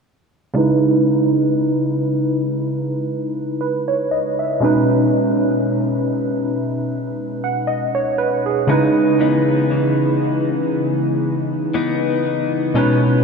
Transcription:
0.54 synth keys C#3 G#3 D#4 E4
0.58 synth keys B4
3.61 synth keys B4
3.88 synth keys C#5
4.11 synth keys D#5
4.39 synth keys E5
4.60 synth keys B2 G#3 C#4 D#4
4.64 synth keys B4
7.44 synth keys F#5
7.67 synth keys D#5
7.95 synth keys C#5
8.18 synth keys B4
8.46 synth keys G#4
8.67 synth keys C#3 G#3 D#4 E4, clean electric guitar C#3 D#4
8.71 synth keys B4
9.20 clean electric guitar E3 B3 D#4
9.71 clean electric guitar E3
11.74 clean electric guitar E3 B3 D#4
12.74 synth keys B2 G#3 C#4 D#4, clean electric guitar B2 C#4
12.78 synth keys B4

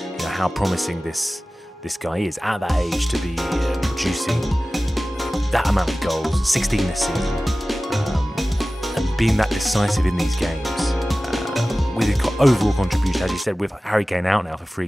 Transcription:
Already playing: string section F#3 D#4 C#5 F5, tine electric piano C#4 D#4 F4 F#4 A#4, ambient pad G#4 G#5
0.19 synth bell C6, open hi-hat, shekere
0.34 shekere
0.42 shekere
0.56 synth bell A#5, closed hi-hat
0.65 string section B3, tine electric piano B3 D#4 F#4 G#4 A#4, open hi-hat, shekere
0.78 string section G#4, shekere
0.83 string section A#4
2.69 fm bass A#1, ambient pad G#4 G#5, synth bell C6, kick, crash, shekere
2.92 fm bass A#1, open hi-hat, claves, shekere
3.06 closed hi-hat, shekere
3.14 string section C5, snare, shekere
3.21 string section G#5
3.37 tine electric piano C4 C#4 F4 G#4 A#4, open hi-hat, shekere
3.52 fm bass A#1, closed hi-hat, shekere
3.61 shekere
3.74 closed hi-hat
3.83 synth bell C#6, kick, snare, open hi-hat, shekere
3.97 closed hi-hat, shekere
4.06 snare, shekere
4.20 synth bell C6, closed hi-hat
4.29 fm bass A#2, snare, open hi-hat, claves, shekere
4.43 fm bass F1, closed hi-hat, shekere
4.51 synth bell A#5, kick, shekere
4.74 fm bass A#1, snare, open hi-hat, claves, shekere
4.88 kick, closed hi-hat, shekere
4.96 synth bell C6, snare, shekere
5.19 tine electric piano C4 C#4 F4 G#4 A#4, synth bell C6, open hi-hat, shekere
5.33 fm bass A#1, closed hi-hat, shekere
5.42 shekere
5.56 closed hi-hat
5.65 fm bass A#1, synth bell A#5, kick, open hi-hat, shekere
5.78 closed hi-hat, shekere
5.88 snare, shekere
6.02 synth bell C6, snare, closed hi-hat
6.10 string section D#4, open hi-hat, shekere
6.23 fm bass D#2, string section F#4, closed hi-hat, shekere
6.33 fm bass D#1, synth bell C#6, kick, shekere
6.37 string section C#5
6.55 fm bass D#1, string section F5, open hi-hat, claves, shekere
6.70 closed hi-hat, shekere
6.79 snare, shekere
7.01 tine electric piano C#4 D#4 F4 F#4 A#4, open hi-hat, shekere
7.15 fm bass D#1, closed hi-hat, shekere
7.24 shekere
7.38 closed hi-hat
7.47 synth bell D#6, kick, snare, open hi-hat, shekere
7.60 closed hi-hat, shekere
7.69 snare, shekere
7.83 synth bell C#6, closed hi-hat
7.92 fm bass G#2, snare, open hi-hat, claves, shekere
8.02 string section B4 G#5, shekere
8.06 fm bass D#1, closed hi-hat
8.15 synth bell B5, kick, shekere
8.38 fm bass G#1, snare, open hi-hat, claves, shekere
8.51 kick, closed hi-hat, shekere
8.60 synth bell C#6, snare, shekere
8.83 tine electric piano B3 D#4 F#4 G#4 A#4, synth bell A#5, open hi-hat, shekere
8.97 fm bass G#1, closed hi-hat, shekere
9.06 shekere
9.20 closed hi-hat
9.28 fm bass G#1, synth bell G#5, kick, open hi-hat, shekere
9.42 closed hi-hat, shekere
9.51 snare, shekere
9.65 synth bell F#5, snare, closed hi-hat
9.74 open hi-hat, shekere
9.88 fm bass G#2, closed hi-hat, shekere
9.96 fm bass A#1, synth bell C6, kick, shekere
10.08 string section A#4
10.19 fm bass A#1, open hi-hat, claves, shekere
10.33 closed hi-hat, shekere
10.42 string section C5, snare, shekere
10.65 tine electric piano C4 C#4 F4 G#4 A#4, open hi-hat, shekere
10.79 fm bass A#1, closed hi-hat, shekere
10.87 shekere
11.02 closed hi-hat
11.10 synth bell C#6, kick, snare, open hi-hat, shekere
11.24 closed hi-hat, shekere
11.33 snare, shekere
11.47 synth bell C6, closed hi-hat
11.56 fm bass A#2, snare, open hi-hat, claves, shekere
11.70 fm bass F1, closed hi-hat, shekere
11.79 synth bell A#5, kick, shekere
12.01 fm bass A#1, snare, open hi-hat, claves, shekere
12.15 kick, closed hi-hat, shekere
12.24 synth bell C6, snare, shekere
12.46 tine electric piano C4 C#4 F4 G#4 A#4, synth bell C6, open hi-hat, shekere
12.61 fm bass A#1, closed hi-hat, shekere
12.70 shekere
12.84 closed hi-hat
12.92 fm bass A#1, synth bell A#5, kick, open hi-hat, shekere
13.06 closed hi-hat, shekere
13.15 snare, shekere
13.29 synth bell C6, snare, closed hi-hat
13.38 string section D#4, open hi-hat, shekere

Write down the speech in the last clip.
you know how promising this this guy is at that age to be uh, producing that amount of goals, 16 this season, um, and being that decisive in these games. Uh, with his overall contribution, as you said, with Harry Kane out now for three